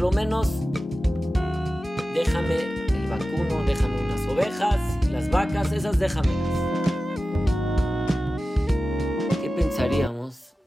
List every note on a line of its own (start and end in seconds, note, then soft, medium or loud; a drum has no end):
0.00 0.14 F#3 medium
0.00 0.14 A#3 medium
0.00 0.14 C#4 medium
0.00 0.12 D#4 medium
0.11 0.38 C#2 medium
0.11 0.41 F3 medium
0.11 0.41 G#3 medium
0.11 0.41 C4 medium
0.11 0.42 D#4 medium
0.11 kick medium
0.11 closed hi-hat medium
0.11 muted conga soft
0.30 closed hi-hat soft
0.42 0.58 C#2 medium
0.42 1.30 F3 medium
0.42 1.30 G#3 medium
0.42 1.30 C4 medium
0.42 0.74 F4 medium
0.42 kick medium
0.42 closed hi-hat medium
0.42 muted conga soft
0.42 low conga medium
0.61 0.72 C#3 medium
0.61 closed hi-hat soft
0.73 1.04 F4 soft
0.73 1.03 G#4 medium
0.73 cross-stick medium
0.73 closed hi-hat medium
0.73 high conga medium
0.91 closed hi-hat medium
0.91 high conga medium
1.04 1.30 E2 medium
1.04 1.22 G#4 medium
1.04 1.21 C5 medium
1.04 kick medium
1.04 closed hi-hat medium
1.22 1.52 F4 medium
1.22 1.52 G#4 medium
1.22 closed hi-hat soft
1.35 1.75 D#2 medium
1.35 2.27 F#3 medium
1.35 2.26 A#3 medium
1.35 2.26 C#4 medium
1.35 1.85 F#4 medium
1.35 2.28 F5 medium
1.35 kick loud
1.35 closed hi-hat medium
1.35 muted conga soft
1.54 cross-stick soft
1.54 closed hi-hat soft
1.66 closed hi-hat medium
1.66 muted conga soft
1.83 2.27 G#4 medium
1.83 muted fingered electric bass stroke soft
1.83 closed hi-hat medium
1.97 cross-stick loud
1.97 closed hi-hat medium
1.97 high conga medium
2.15 closed hi-hat soft
2.27 2.53 D#2 medium
2.27 2.85 G3 medium
2.27 2.85 A#3 medium
2.27 2.86 C#4 medium
2.27 2.86 E4 medium
2.27 2.91 A#4 loud
2.27 kick medium
2.27 closed hi-hat medium
2.45 closed hi-hat soft
2.45 low conga medium
2.58 closed hi-hat medium
2.76 muted fingered electric bass stroke soft
2.76 closed hi-hat soft
2.88 3.14 C#2 medium
2.88 3.76 G3 medium
2.88 3.76 A#3 medium
2.88 3.76 C#4 medium
2.88 3.77 E4 medium
2.88 3.21 G4 medium
2.88 kick medium
2.88 closed hi-hat medium
2.88 muted conga soft
2.88 low conga medium
3.06 closed hi-hat soft
3.19 3.52 A#4 medium
3.19 cross-stick medium
3.19 closed hi-hat medium
3.19 high conga medium
3.37 3.48 D#2 medium
3.37 closed hi-hat soft
3.37 high conga medium
3.49 3.75 A1 medium
3.49 4.44 G#4 medium
3.49 closed hi-hat medium
3.67 kick medium
3.67 closed hi-hat soft
3.80 4.31 G#1 medium
3.80 4.97 F#3 medium
3.80 4.97 A#3 medium
3.80 4.97 C#4 medium
3.80 4.97 D#4 medium
3.80 kick loud
3.80 closed hi-hat medium
3.80 muted conga soft
3.98 cross-stick soft
3.98 closed hi-hat soft
4.09 closed hi-hat medium
4.09 muted conga soft
4.29 cross-stick soft
4.29 closed hi-hat soft
4.41 4.72 F#4 medium
4.41 cross-stick medium
4.41 closed hi-hat medium
4.41 high conga medium
4.59 closed hi-hat soft
4.71 4.97 A#1 medium
4.71 5.00 F4 medium
4.71 kick medium
4.71 closed hi-hat medium
4.89 closed hi-hat soft
4.89 low conga medium
5.01 5.28 C#2 medium
5.01 5.31 F3 medium
5.01 5.31 G#3 medium
5.01 5.31 C4 medium
5.01 5.32 D#4 medium
5.01 5.91 D#4 medium
5.01 kick medium
5.01 closed hi-hat medium
5.01 muted conga soft
5.20 closed hi-hat soft
5.32 5.41 D#3 medium
5.32 6.21 G#3 medium
5.32 6.21 C4 medium
5.32 6.21 D#4 medium
5.32 muted fingered electric bass stroke soft
5.32 kick medium
5.32 closed hi-hat medium
5.32 muted conga soft
5.32 low conga medium
5.39 6.22 F3 medium
5.49 5.65 C#2 medium
5.49 closed hi-hat soft
5.63 5.79 D#2 medium
5.63 cross-stick medium
5.63 closed hi-hat medium
5.63 high conga medium
5.80 closed hi-hat medium
5.80 high conga medium
5.93 6.09 C#2 medium
5.93 kick medium
5.93 closed hi-hat medium
6.11 6.23 C2 medium
6.11 closed hi-hat soft
6.23 6.65 F1 medium
6.23 6.69 F3 medium
6.23 6.69 G#3 medium
6.23 7.14 G#3 medium
6.23 6.70 C4 medium
6.23 7.14 C4 medium
6.23 6.70 D#4 medium
6.23 7.14 F4 medium
6.23 7.18 C5 medium
6.23 kick loud
6.23 crash medium
6.23 muted conga soft
6.44 snare soft
6.54 closed hi-hat medium
6.54 muted conga soft
6.72 7.30 F3 medium
6.72 7.30 G#3 medium
6.72 7.30 C4 medium
6.72 7.30 D#4 medium
6.72 snare soft
6.85 snare loud
6.85 clap medium
6.85 closed hi-hat medium
6.85 high conga medium
7.16 7.48 G#4 loud
7.16 muted fingered electric bass stroke soft
7.16 closed hi-hat medium
7.32 7.45 F#1 medium
7.32 7.46 F3 medium
7.32 7.47 G#3 medium
7.32 7.46 C4 medium
7.32 7.46 D#4 medium
7.32 low conga medium
7.46 7.78 G#1 loud
7.46 8.63 F#3 medium
7.46 8.36 G#3 medium
7.46 8.63 A#3 medium
7.46 8.36 C4 medium
7.46 8.64 C4 medium
7.46 8.36 D#4 medium
7.46 8.64 D#4 medium
7.46 8.39 F#4 medium
7.46 kick loud
7.46 closed hi-hat medium
7.46 muted conga soft
7.78 8.03 A#1 loud
7.78 kick medium
7.78 closed hi-hat medium
7.78 muted conga soft
7.78 low conga medium
8.08 8.34 C2 loud
8.08 snare loud
8.08 clap medium
8.08 closed hi-hat medium
8.08 high conga medium
8.27 high conga medium
8.38 8.69 G#4 medium
8.38 open hi-hat medium
8.56 8.70 D2 medium
8.56 kick medium
8.67 9.10 C#2 loud
8.67 9.14 G#3 medium
8.67 9.59 G#3 medium
8.67 9.59 A#3 medium
8.67 9.15 A#3 medium
8.67 9.59 C#4 medium
8.67 9.15 D#4 medium
8.67 9.15 F4 medium
8.67 9.29 A#4 loud
8.67 kick loud
8.67 closed hi-hat loud
8.67 muted conga soft
9.00 closed hi-hat medium
9.00 muted conga soft
9.17 9.74 G#3 medium
9.17 9.74 A#3 medium
9.17 9.75 D#4 medium
9.17 9.75 F4 medium
9.17 snare soft
9.29 10.07 C#5 loud
9.29 snare loud
9.29 clap medium
9.29 closed hi-hat medium
9.29 high conga medium
9.61 kick medium
9.61 closed hi-hat medium
9.78 9.89 G#3 medium
9.78 9.90 A#3 medium
9.78 9.91 D#4 medium
9.78 9.91 F4 medium
9.78 low conga medium
9.91 10.07 F#1 loud
9.91 10.07 G#3 medium
9.91 10.07 A#3 medium
9.91 10.07 C#4 medium
9.91 10.07 F4 medium
9.91 10.07 F#4 medium
9.91 closed hi-hat medium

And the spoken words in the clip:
lo menos déjame el vacuno, déjame unas ovejas, las vacas, esas déjamelas. ¿Qué pensaríamos?